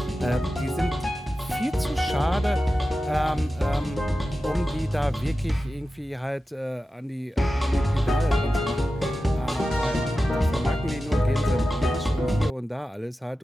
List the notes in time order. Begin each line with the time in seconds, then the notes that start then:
Already playing: C#5
0.08 F#2, closed hi-hat, high conga
0.20 D#2 C#4 F#4 G#4, closed hi-hat, high conga
0.32 D#5, kick, closed hi-hat, low conga
0.44 cross-stick, high conga
0.55 F5, closed hi-hat, low conga
0.67 C#4 F#4 G#4, closed hi-hat
0.79 F#5, kick, closed hi-hat
0.91 cross-stick
1.03 F#2 G#5, closed hi-hat
1.15 closed hi-hat
1.26 kick, closed hi-hat
1.39 cross-stick
1.49 F#2 F#5, closed hi-hat, low conga
1.62 closed hi-hat
1.73 D#2 D#4 F#4 A#4, kick, closed hi-hat
1.84 A#1, cross-stick
1.96 D#2 F#5, closed hi-hat
2.08 C#2 D#4 F#4 A#4, closed hi-hat, high conga
2.20 kick, closed hi-hat, low conga
2.32 cross-stick, high conga
2.43 F#5, closed hi-hat, low conga
2.52 F#5, closed hi-hat
2.56 D#4 F#4 A#4 F#5
2.67 F#5, kick, closed hi-hat
2.74 F#5
2.80 F#5, cross-stick
2.89 D#2 D#4 F#4 A#4 F#5, closed hi-hat
2.97 F#5
3.03 F#5, closed hi-hat
3.11 F#5, kick, closed hi-hat
3.18 F#5
3.26 cross-stick
3.37 D#2, closed hi-hat, low conga
3.50 closed hi-hat
3.61 G#1 D#4 G#4 C5, kick, closed hi-hat
3.73 D#2, cross-stick
3.84 G#1, closed hi-hat, high conga
3.96 F#1 D#4 G#4 C5, closed hi-hat, high conga
4.08 kick, closed hi-hat, low conga
4.20 cross-stick, high conga
4.31 closed hi-hat, low conga
4.43 D#4 G#4 C5, closed hi-hat
4.55 kick, closed hi-hat
4.67 cross-stick
4.78 G#1, closed hi-hat
4.91 closed hi-hat
5.02 kick, closed hi-hat
5.14 cross-stick
5.25 G#1, closed hi-hat, low conga
5.38 closed hi-hat
5.49 kick, crash
7.37 C#2 C#4 F4 G#4, kick, crash
7.61 cross-stick, closed hi-hat
7.72 G#1 C#4 F4 G#4, closed hi-hat, high conga
7.84 kick, closed hi-hat
7.96 cross-stick
8.07 G#1 C#4 F4 F#4 G#4 D#5, closed hi-hat, low conga
8.20 closed hi-hat
8.31 G#4 F5, kick, cross-stick, closed hi-hat
8.43 C#4 F4 G#4
8.54 C#2 G#4 F5, closed hi-hat, high conga
8.66 G#1, cross-stick, closed hi-hat
8.78 C#4 F4 A#4, kick, closed hi-hat
9.02 G4 C#5, cross-stick, closed hi-hat, high conga, low conga
9.13 closed hi-hat
9.24 D#2 A#3 D#4 G4, kick, closed hi-hat
9.48 G#4, cross-stick, closed hi-hat
9.56 A#1 A#3 D#4 G4 A#4, high conga
9.60 closed hi-hat
9.71 A#4, kick, closed hi-hat
9.83 cross-stick
9.94 A#1 A#3 D#4 F4, closed hi-hat, low conga
10.06 closed hi-hat
10.18 G4, kick, cross-stick, closed hi-hat
10.30 A#3 D#4 A#4
10.41 D#2, closed hi-hat, high conga
10.53 A#1, cross-stick, closed hi-hat
10.64 A#3 D#4 G4 A#4 F5, kick, closed hi-hat
10.88 closed hi-hat, high conga, low conga
11.01 closed hi-hat
11.11 G#1 B3 D#4 G#4 D#5, kick, closed hi-hat
11.20 D#5
11.28 D#5
11.35 D#5, cross-stick, closed hi-hat
11.44 D#2 B3 D#4 G#4 D#5, high conga
11.48 D#5, closed hi-hat
11.58 D#5, kick, closed hi-hat
11.67 D#5, cross-stick
11.81 D#2 B3 D#4 F#4 G#4 D#5, closed hi-hat, low conga
11.94 closed hi-hat
12.05 kick, cross-stick, closed hi-hat
12.18 B3 D#4 F4
12.28 G#1, closed hi-hat, high conga
12.40 D#2, cross-stick, closed hi-hat